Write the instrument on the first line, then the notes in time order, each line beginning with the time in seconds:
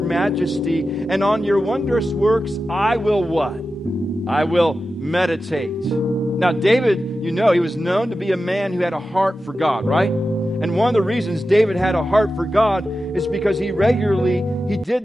tine electric piano
Already playing: E2 D3 E3 G3 B3 D4 E4 F#4 G4 A4 B4 C5 F#5
0.13 D4
1.57 G4
1.83 D2 D3 G#3 C4
1.88 F4 G#4
2.85 G#4
3.36 G4
3.85 G2 G3 A#3 B3 D#4 F4
5.57 G4
5.84 C3 G3 A#3 D4 D#4
5.91 A#4
9.55 G4
9.82 A2 E3 A3 B4
9.87 C4 G4 C5
11.78 D2 D3
11.83 C4 E4
11.89 F#5
12.86 A4
13.18 A#4
13.50 G4
13.80 G2 D3 A3 B3 F#5
14.18 B4